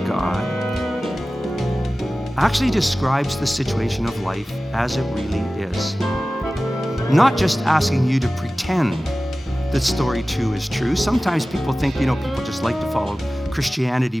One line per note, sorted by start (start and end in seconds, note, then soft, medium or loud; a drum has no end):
0.00 0.32 F#2 medium
0.00 0.17 C3 medium
0.00 0.20 C#3 medium
0.00 0.17 F3 medium
0.00 0.20 F3 medium
0.00 0.17 G#3 medium
0.00 0.17 A#3 medium
0.00 0.21 C4 medium
0.00 0.17 D#4 medium
0.00 0.21 D#4 medium
0.00 0.17 F4 medium
0.00 0.17 A#4 medium
0.19 0.32 F3 medium
0.19 0.32 G#3 medium
0.19 0.33 G#3 medium
0.19 0.32 C4 medium
0.19 0.33 D#4 medium
0.19 0.33 F4 medium
0.19 0.33 C5 medium
0.19 kick medium
0.19 ride soft
0.33 0.73 G#2 medium
0.33 1.01 D#3 medium
0.33 1.01 F#3 medium
0.33 1.00 F#3 medium
0.33 0.61 G#3 soft
0.33 0.62 B3 soft
0.33 1.02 B3 medium
0.33 1.01 D#4 medium
0.33 0.62 F#4 soft
0.33 1.01 A#4 medium
0.33 0.63 A#4 medium
0.33 1.02 B4 loud
0.33 ride medium
0.61 ride soft
0.74 1.14 D#2 medium
0.74 1.03 G#3 medium
0.74 1.03 B3 medium
0.74 1.03 F#4 medium
0.74 1.04 A#4 medium
0.74 hi-hat pedal medium
0.74 ride medium
1.01 1.15 D#3 medium
1.01 1.15 F3 medium
1.01 1.15 F#3 medium
1.01 1.15 G#3 medium
1.01 1.15 A#3 medium
1.01 1.15 B3 medium
1.01 1.15 C#4 medium
1.01 1.15 D#4 medium
1.01 1.15 A#4 medium
1.01 snare medium
1.01 ride soft
1.15 1.56 C#2 medium
1.15 1.84 B2 medium
1.15 1.44 C#3 soft
1.15 1.84 F3 medium
1.15 1.85 F3 medium
1.15 1.84 G#3 medium
1.15 1.45 G#3 soft
1.15 1.85 B3 medium
1.15 1.45 B3 soft
1.15 1.85 C#4 medium
1.15 1.45 F4 soft
1.15 1.84 G#4 medium
1.15 ride medium
1.43 1.96 F3 medium
1.43 1.96 G#3 medium
1.43 1.97 B3 medium
1.43 1.97 C#4 medium
1.43 1.97 F4 medium
1.43 ride soft
1.57 1.98 B1 medium
1.57 1.86 C#3 medium
1.57 1.86 G#3 medium
1.57 1.87 B3 medium
1.57 1.87 F4 medium
1.57 hi-hat pedal medium
1.57 ride medium
1.85 ride medium
1.99 2.39 A#1 medium
1.99 2.27 F#3 medium
1.99 2.23 F#3 medium
1.99 2.24 G#3 medium
1.99 2.24 A#3 medium
1.99 2.28 A#3 medium
1.99 2.24 C#4 medium
1.99 2.24 D#4 medium
1.99 2.28 D#4 medium
1.99 2.29 G#4 medium
1.99 ride medium
2.26 ride soft
2.40 2.81 G#1 medium
2.40 2.68 F#3 medium
2.40 2.69 A#3 medium
2.40 2.69 D#4 medium
2.40 2.70 G#4 medium
2.40 hi-hat pedal medium
2.40 ride medium
2.68 2.81 F#3 medium
2.68 2.81 G#3 medium
2.68 2.81 A#3 medium
2.68 2.81 C#4 medium
2.68 2.81 D#4 medium
2.68 ride medium
2.81 3.07 F#1 medium
2.81 3.10 F#3 soft
2.81 3.11 A#3 medium
2.81 3.11 D#4 medium
2.81 3.12 G#4 medium
2.81 ride medium
3.24 3.64 F1 medium
3.24 3.52 F#3 medium
3.24 3.52 A#3 medium
3.24 3.53 D#4 medium
3.24 3.53 G#4 medium
3.24 hi-hat pedal soft
3.24 ride medium
3.51 ride soft
3.65 4.05 G1 medium
3.65 3.90 F3 medium
3.65 3.93 G3 medium
3.65 3.90 A3 medium
3.65 3.90 A#3 soft
3.65 3.94 A#3 medium
3.65 3.90 D4 medium
3.65 3.94 F4 medium
3.65 3.90 G4 medium
3.65 3.95 A4 medium
3.65 ride medium
3.92 kick medium
4.06 4.47 A1 loud
4.06 4.35 G3 medium
4.06 4.35 A#3 medium
4.06 4.35 F4 medium
4.06 4.36 A4 medium
4.06 hi-hat pedal medium
4.06 ride medium
4.34 ride medium
4.48 4.88 C2 medium
4.48 4.76 C3 soft
4.48 4.77 A#3 soft
4.48 4.78 C#4 medium
4.48 4.78 E4 medium
4.48 ride medium
4.89 5.30 C#2 medium
4.89 5.18 C3 medium
4.89 5.31 E3 medium
4.89 5.31 A#3 medium
4.89 5.18 A#3 medium
4.89 5.30 C4 medium
4.89 5.32 C#4 medium
4.89 5.19 C#4 medium
4.89 5.19 E4 medium
4.89 5.31 G4 medium
4.89 hi-hat pedal medium
4.89 ride medium
5.17 snare soft
5.17 ride soft
5.30 5.71 F2 medium
5.30 5.59 F3 medium
5.30 5.55 F3 medium
5.30 5.55 A3 medium
5.30 5.60 A3 medium
5.30 5.56 C4 medium
5.30 5.56 E4 medium
5.30 5.60 E4 medium
5.30 5.56 G4 medium
5.30 5.61 G4 medium
5.30 ride medium
5.71 6.12 G2 medium
5.71 5.86 C3 medium
5.71 5.86 E3 medium
5.71 6.01 F3 medium
5.71 6.01 A3 medium
5.71 5.86 A3 medium
5.71 6.01 E4 medium
5.71 5.87 E4 medium
5.71 6.02 G4 medium
5.71 snare soft
5.71 hi-hat pedal medium
5.71 ride medium
5.76 5.87 G3 medium
5.76 5.87 C4 medium
5.76 5.87 A4 medium
5.99 6.39 E3 medium
5.99 6.12 F3 medium
5.99 6.13 A3 medium
5.99 6.39 A3 medium
5.99 6.40 A3 medium
5.99 6.13 C4 medium
5.99 6.39 C4 medium
5.99 6.13 E4 soft
5.99 6.40 E4 medium
5.99 6.40 G4 medium
5.99 6.13 A4 medium
5.99 6.39 C5 loud
5.99 snare medium
5.99 ride medium
6.14 6.54 D3 medium
6.14 6.42 F3 soft
6.14 6.43 A3 medium
6.14 6.43 E4 soft
6.14 6.44 G4 soft
6.41 6.50 A3 medium
6.41 6.50 C4 medium
6.41 6.51 C4 medium
6.41 6.50 E4 medium
6.41 6.50 G4 medium
6.41 6.51 A4 medium
6.41 6.51 E5 loud
6.41 kick medium
6.51 6.95 C3 medium
6.51 6.84 F3 medium
6.51 6.56 G4 medium
6.55 6.97 C3 medium
6.55 6.97 E3 medium
6.55 6.98 G3 medium
6.55 6.84 A3 medium
6.55 6.97 A3 medium
6.55 6.98 C4 medium
6.55 6.84 E4 medium
6.55 6.98 E4 medium
6.55 6.85 G4 medium
6.55 6.98 A4 loud
6.55 hi-hat pedal medium
6.55 ride medium
6.83 ride medium
6.97 7.37 A#2 medium
6.97 7.25 A#2 soft
6.97 7.62 D3 medium
6.97 7.62 F3 medium
6.97 7.62 G#3 medium
6.97 7.26 G#3 soft
6.97 7.62 A#3 medium
6.97 7.62 D4 medium
6.97 7.26 D4 soft
6.97 7.62 F4 medium
6.97 7.27 F4 medium
6.97 7.62 A#4 medium
6.97 ride medium
7.24 7.37 G#3 medium
7.24 7.37 A#3 medium
7.24 7.37 C4 medium
7.24 7.37 D4 medium
7.24 7.38 F4 medium
7.24 snare soft
7.38 7.79 G#2 loud
7.38 7.67 A#2 medium
7.38 7.67 G#3 medium
7.38 7.67 D4 medium
7.38 7.68 F4 medium
7.38 hi-hat pedal medium
7.38 ride medium
7.66 snare medium
7.66 ride soft
7.79 8.05 F#2 medium
7.79 8.08 A#2 soft
7.79 8.04 G#3 medium
7.79 8.09 G#3 medium
7.79 8.04 A#3 medium
7.79 8.04 C4 medium
7.79 8.04 D4 medium
7.79 8.10 D4 medium
7.79 8.10 F4 medium
7.79 8.05 G#4 medium
7.79 ride medium
8.07 muted upright bass stroke soft
8.21 8.62 F2 medium
8.21 8.50 A#2 medium
8.21 8.50 G#3 medium
8.21 8.51 D4 medium
8.21 8.51 F4 medium
8.21 hi-hat pedal medium
8.21 ride medium
8.49 ride soft
8.62 9.03 D#2 medium
8.62 8.91 D#3 medium
8.62 8.92 F#3 medium
8.62 8.92 C#4 medium
8.62 8.93 F4 medium
8.62 ride medium
8.91 snare medium
9.04 9.45 C#2 medium
9.04 9.33 D#3 medium
9.04 9.33 F#3 medium
9.04 9.34 C#4 medium
9.04 9.34 F4 medium
9.04 hi-hat pedal medium
9.04 ride medium
9.33 ride medium
9.46 9.86 C2 medium
9.46 9.74 D#3 medium
9.46 9.75 F#3 medium
9.46 9.75 C#4 medium
9.46 9.76 F4 medium
9.73 snare medium
9.87 10.28 A#1 medium
9.87 10.16 D#3 medium
9.87 10.29 F#3 medium
9.87 10.16 F#3 medium
9.87 10.29 A#3 medium
9.87 10.29 C#4 medium
9.87 10.17 C#4 medium
9.87 10.29 D#4 medium
9.87 10.30 F4 medium
9.87 10.17 F4 medium
9.87 hi-hat pedal medium
9.87 ride medium
10.15 ride soft
10.28 10.70 G#1 medium
10.28 10.57 G#3 medium
10.28 10.58 C4 medium
10.28 10.58 F#4 medium
10.28 10.59 A4 medium
10.28 ride medium
10.57 ride soft
10.70 11.11 C2 loud
10.70 10.99 G#3 medium
10.70 10.99 C4 medium
10.70 10.99 F#4 medium
10.70 11.00 A4 medium
10.70 snare soft
10.70 hi-hat pedal medium
10.70 ride medium
10.97 11.10 F#3 medium
10.97 11.10 A3 medium
10.97 11.11 C4 medium
10.97 11.11 D#4 medium
10.97 11.11 G#4 medium
10.97 kick medium
10.97 ride medium
11.11 11.52 D#2 medium
11.11 11.40 G#3 medium
11.11 11.41 C4 soft
11.11 11.41 F#4 medium
11.11 11.42 A4 medium
11.11 snare medium
11.26 snare medium
11.39 snare medium
11.53 11.94 C2 medium
11.53 11.82 G#3 medium
11.53 11.82 C4 medium
11.53 11.82 F#4 medium
11.53 11.83 A4 medium
11.53 snare medium
11.53 hi-hat pedal soft
11.80 kick medium
11.80 crash medium
11.94 12.35 C#2 medium
11.94 12.23 A#2 soft
11.94 12.19 G#3 medium
11.94 12.35 G#3 medium
11.94 12.24 G#3 soft
11.94 12.19 C4 soft
11.94 12.19 C#4 soft
11.94 12.35 C#4 medium
11.94 12.24 C#4 medium
11.94 12.19 D#4 soft
11.94 12.35 D#4 medium
11.94 12.25 D#4 medium
11.94 12.20 F4 medium
11.94 12.35 C5 medium
12.25 12.66 C#4 loud
12.36 12.77 F2 medium
12.36 12.65 A#2 medium
12.36 12.55 G#3 medium
12.36 12.65 G#3 medium
12.36 12.55 C#4 medium
12.36 12.65 C#4 medium
12.36 12.55 D#4 medium
12.36 12.66 D#4 medium
12.36 12.54 C#5 medium
12.36 hi-hat pedal medium
12.36 ride medium
12.63 13.06 D#4 loud
12.63 snare medium
12.63 ride medium
12.78 13.18 D#2 medium
12.78 13.06 A#2 soft
12.78 13.07 G#3 soft
12.78 13.07 C#4 soft
12.78 13.08 D#4 soft
12.92 snare soft
13.05 snare soft
13.19 13.59 C#2 medium
13.19 13.48 A#2 medium
13.19 13.48 G#3 medium
13.19 13.49 C#4 medium
13.19 13.49 D#4 medium
13.19 hi-hat pedal medium
13.19 ride medium
13.46 kick medium
13.46 ride soft
13.61 13.76 E2 medium
13.61 13.76 E3 medium
13.61 13.76 G#3 medium
13.61 13.76 D4 medium
13.61 13.76 F#4 medium
13.61 ride medium